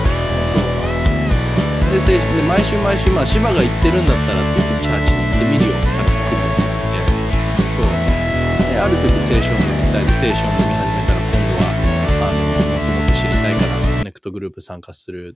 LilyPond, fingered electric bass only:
\new Staff \with { instrumentName = "Fingered electric bass" } { \clef bass \time 4/4 \key e \mixolydian \tempo 4 = 120 e,,8 e,,8 e,,8 e,,8 d,8 b,,8 d,4 | a,,8 a,,8 a,,8 a,,8 a,,8 a,,8 a,,8 e,8 | d,8 d,8 d,8 d,8 b,,8 a,8 b,,4 | a,,8 a,,8 a,,8 a,,8 a,,8 a,,8 a,,8 e,8 |
e,,8 e,,8 e,,8 e,,8 d,8 b,,8 d,4 | a,,8 a,,8 a,,8 a,,8 a,,8 a,,8 a,,8 e,8 | d,8 d,8 d,8 d,8 b,,8 a,8 b,,4 | }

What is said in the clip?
そうなんだ。で、聖書で毎週毎週、まあ、芝が行ってるんだったらって言って、チャーチに行ってみるよで彼も来るようになって。そうで、ある時聖書読んでみたいで、聖書読んでみ始めたら、今度は、あの、もっともっと知りたいから、コネクトグループ参加する。